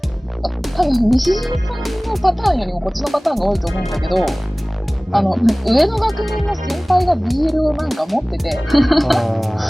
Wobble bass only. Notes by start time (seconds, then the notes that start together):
0.03 F1
0.22 A#1
0.64 F1
1.25 D#1
1.55 G#1
2.04 A#1
2.46 D#1
2.95 G#1
3.36 D#1
4.27 G#1
4.88 C2
5.07 F2
5.48 C2
5.90 B1
6.09 A#1
6.39 D#2
6.88 F2
7.30 A#1
7.79 D#2
8.21 A#1
9.12 G2